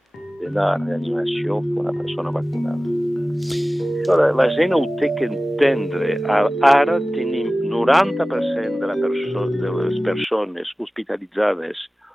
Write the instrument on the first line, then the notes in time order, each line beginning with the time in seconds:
marimba
0.14 G2
0.46 D3
0.75 A#3
1.05 F4
1.35 D3
1.64 F4
1.94 G2
2.23 D3
2.53 A#3
2.85 F4
3.16 D3
3.49 F4
3.79 G2 A#4
4.11 D3
4.41 A#3 D5
4.71 F4 E5
5.02 D3 D5
5.32 F4 A#4
5.62 D3 A4
5.70 A4
5.76 A4
5.84 A4
5.91 A3 A4
5.98 A4
6.04 A4
6.11 A4
6.18 A4
6.25 C4 A4
6.32 A4
6.39 A4
6.45 A4
6.51 F4 A4
6.58 A4
6.65 A4
6.72 A4
6.80 A4
6.85 A3 A4
6.94 A4
7.01 A4
7.08 A4
7.15 F4 A4
7.23 A4
7.30 A4
7.37 A4
7.45 E3 G4
7.74 B3
8.04 D4 B4
8.34 B3 C#5
8.64 D4 B4
8.93 B3 G4
9.24 B2 F#4
9.31 F#4
9.38 F#4
9.46 F#4
9.53 F#3 F#4
9.59 F#4
9.66 F#4
9.74 F#4
9.82 A3 F#4
9.90 F#4
9.97 F#4
10.04 F#4
10.11 D4 F#4
10.20 F#4